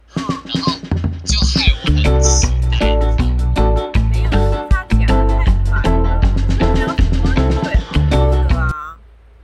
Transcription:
0.16 snare
0.29 snare
0.55 snare
0.67 snare
0.91 mid tom
1.04 mid tom
1.29 floor tom
1.42 floor tom
1.56 snare
1.67 kick, crash
1.87 D2 D3, closed hi-hat
2.04 C2 C3 D4 F#4 A4, closed hi-hat
2.25 D4 F#4 A4
2.43 B1 B2, kick, cross-stick, closed hi-hat
2.62 closed hi-hat
2.81 A1 A2 D4 F#4 A4, closed hi-hat
3.01 D4 F#4 A4, closed hi-hat
3.19 B1 B2, kick, closed hi-hat
3.39 closed hi-hat
3.56 A1 A2 D4 F#4 A4, closed hi-hat
3.76 D4 F#4 A4, closed hi-hat
3.95 A1 A2, kick, cross-stick, closed hi-hat
4.14 F#4 A4, closed hi-hat
4.32 G1 G2 D4 F#4 A4, open hi-hat
4.52 D4 F#4 A4, closed hi-hat
4.71 kick, closed hi-hat
4.90 A1 A2, closed hi-hat
5.08 G1 G2 C4 E4 A4, closed hi-hat
5.29 C4 E4 A4, closed hi-hat
5.47 F#1 F#2, kick, cross-stick, closed hi-hat
5.65 closed hi-hat
5.84 E1 E2 C4 E4 A4, closed hi-hat
6.04 C4 E4 A4
6.23 F#1 F#2, kick, snare
6.36 snare
6.49 snare
6.60 E1 E2 C4 E4 A4, snare
6.74 snare
6.81 C4 E4 A4
6.87 snare
6.99 E1 E2, kick, snare
7.12 snare
7.18 E4 A4
7.25 snare
7.36 C2 C3 C4 E4 A4, snare
7.50 snare
7.56 C4 E4 A4
7.62 snare
7.74 kick, crash
7.94 D2 D3, closed hi-hat
8.11 C2 C3 D4 F#4 A4, closed hi-hat
8.32 D4 F#4 A4, closed hi-hat
8.50 B1 B2, kick, cross-stick, closed hi-hat

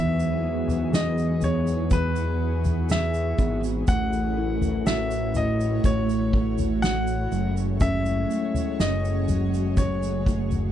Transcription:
Already playing: E2 G#2 E3 F#3 B3 E4 F#4 G#4 E5
0.19 shaker
0.44 B3
0.67 E2, floor tom, shaker
0.92 E2 G#4 D#5, snare, shaker
1.18 shaker
1.41 B3 C#5, floor tom, shaker
1.67 shaker
1.91 E3 B4, kick, floor tom, shaker
2.16 shaker
2.64 floor tom, shaker
2.89 G#4 E5, snare, shaker
3.14 shaker
3.38 G#1 B3, kick, shaker
3.64 shaker
3.87 A1 F#2 E3 A3 C#5 F#5, kick, floor tom, shaker
4.13 shaker
4.38 E4
4.61 floor tom, shaker
4.85 A1 F#4 E5, snare, shaker
5.11 shaker
5.35 E4 D#5, floor tom, shaker
5.60 shaker
5.84 A1 A3 C#5, kick, floor tom, shaker
6.09 shaker
6.33 kick
6.58 floor tom, shaker
6.82 F#4 F#5, snare, shaker
7.07 shaker
7.32 F#1 A2 F#3 G#3 C#4 G#4 C#5, shaker
7.57 shaker
7.80 C#4 E5, kick, floor tom, shaker
8.06 shaker
8.30 A3, shaker
8.54 floor tom, shaker
8.79 F#1 C#4 D#5, snare, shaker
9.05 shaker
9.28 F#3, floor tom, shaker
9.54 shaker
9.77 C#5, kick, floor tom, shaker
10.03 shaker
10.26 A3, kick, shaker
10.51 floor tom, shaker

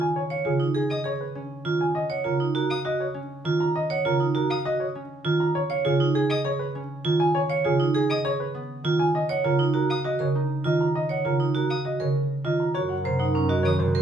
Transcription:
Already playing: C#3 D#3 C#4
0.01 G#5
0.16 C#5
0.30 C#5 F5
0.45 C#3 F4 G#4
0.60 D#4
0.75 G#4
0.90 D#5 D#6
1.04 G#4 C#5
1.21 B4
1.35 C#4
1.65 D#3 F4
1.81 G#5
1.95 D#5
2.10 C#5 F#5
2.24 C#3 F4 A#4
2.40 D#4
2.55 F#4 A#4
2.70 F5 D#6
2.85 F#4 D#5
3.00 C#5
3.14 C#4
3.44 D#3 F4
3.60 A#5
3.76 D#5
3.90 C#5 F#5
4.05 C#3 F4 A#4
4.20 D#4
4.35 F#4 A#4
4.50 F5 D#6
4.65 F#4 D#5
4.80 C#5
4.95 C#4
5.25 D#3 F4
5.40 A#5
5.55 C#5
5.70 C#5 F5
5.85 C#3 F4 G#4
6.00 D#4
6.15 G#4
6.30 D#5 D#6
6.45 G#4 C#5
6.59 B4
6.75 C#4
7.05 D#3 F4
7.20 G#5
7.35 C#5
7.50 C#5 F5
7.65 C#3 F4 G#4
7.80 D#4
7.95 G#4
8.10 D#5 D#6
8.25 G#4 C#5
8.40 B4
8.54 B3
8.84 D#3 F4
8.99 G#5
9.15 D#5
9.29 C#5 F#5
9.44 C#3 F4 A#4
9.59 D#4
9.74 F#4 A#4
9.90 F5 D#6
10.04 F#4 D#5
10.19 C#3 A#4 C#5
10.35 D#4
10.64 D#3 F4 D#5
10.81 A#5
10.95 D#5
11.09 C#5 F#5
11.25 C#3 F4 A#4
11.40 D#4
11.55 F#4 A#4
11.70 F5 D#6
11.85 F#4 D#5
12.00 C#3 A#4 C#5
12.44 D#3 F4 D#5
12.60 A#5
12.74 F#2 F#4 A#4 C#5
12.89 F#5
13.04 C3 A#4 C5
13.19 D#4 F#5
13.34 C#4 A#4
13.49 F#4 D#5
13.63 D#3 C#5 D#6
13.78 C3 F#4 C5
13.95 C4 A#4

